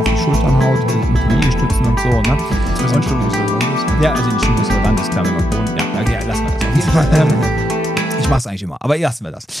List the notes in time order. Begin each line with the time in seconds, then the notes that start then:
Already playing: E3 A3 C4 E4 A4 B4 E5 G5 A5 B5
0.06 A1 A3, finger snap, cabasa
0.21 low conga, cabasa
0.32 A1 E3 A3 B3 C4, cabasa
0.36 B4
0.48 G1, high bongo, cabasa
0.60 E4, low conga, cabasa
0.75 low conga, cabasa
0.88 A3, high bongo, cabasa
1.00 E3 A3 B3 C4, kick, high bongo, high conga, cabasa
1.04 G4
1.15 C2 E4, cabasa
1.29 G1 E4, high conga, low conga, cabasa
1.42 E1 E4, finger snap, cabasa
1.57 high bongo, high conga, cabasa
1.70 G1 A3 G4 D6, kick, closed hi-hat, cabasa
1.84 closed hi-hat, high bongo, low conga, cabasa
1.97 G4, cabasa
2.12 kick, closed hi-hat, cabasa
2.24 G1 A3, finger snap, closed hi-hat, cabasa
2.39 closed hi-hat, low conga, cabasa
2.50 G1 F3 G3 B3 D4 E4, kick, low conga, cabasa
2.54 G4
2.66 F1, closed hi-hat, high bongo, cabasa
2.79 B3, closed hi-hat, cabasa
2.93 closed hi-hat, high conga
3.06 A3, kick, high bongo, low conga, cabasa
3.19 F3 G3 B3 D4 G4, high conga, low conga, cabasa
3.33 G4, closed hi-hat, cabasa
3.48 closed hi-hat, high conga, cabasa
3.59 F3 G3 A3 B3 D4 A4, finger snap, cabasa
3.76 cabasa
3.88 E4, kick, closed hi-hat, low conga, cabasa
4.02 closed hi-hat, high bongo, high conga, cabasa
4.15 B3, cabasa
4.30 closed hi-hat, cabasa
4.42 G1 A3, finger snap, closed hi-hat, cabasa
4.57 closed hi-hat, low conga, cabasa
4.68 G1 F3 G3 B3 D4 G4 B4, cabasa
4.84 F1, closed hi-hat, high bongo, cabasa
4.97 A3, closed hi-hat, cabasa
5.12 closed hi-hat, low conga, cabasa
5.24 E4, high bongo, low conga, cabasa
5.38 kick, closed hi-hat, high bongo, high conga, cabasa
5.52 B3, closed hi-hat, cabasa
5.66 closed hi-hat, high conga, cabasa
5.78 F3 G3 A3 B3 D4 G4, finger snap, cabasa
5.93 high bongo, high conga, low conga, cabasa
6.06 A1 G4 A4 G5 A5 B5, kick, closed hi-hat, cabasa
6.20 closed hi-hat, high bongo, cabasa
6.33 A3, cabasa
6.48 kick, closed hi-hat, cabasa
6.61 A1 E4, finger snap, closed hi-hat, low conga, cabasa
6.75 closed hi-hat, low conga, cabasa
6.86 A1 E3 A3 C4 G4 B4, kick, cabasa
7.02 G1, closed hi-hat, high bongo, cabasa
7.15 A3, closed hi-hat, cabasa
7.30 closed hi-hat, high conga, low conga
7.42 G4, kick, high bongo, low conga, cabasa
7.56 E3 A3 C4 G4 B4, high conga, cabasa
7.70 A3, closed hi-hat, cabasa
7.84 closed hi-hat, high conga, cabasa
7.95 E3 A3 C4 E4 A4 B4, finger snap, low conga, cabasa
8.12 cabasa
8.24 C4, kick, closed hi-hat, cabasa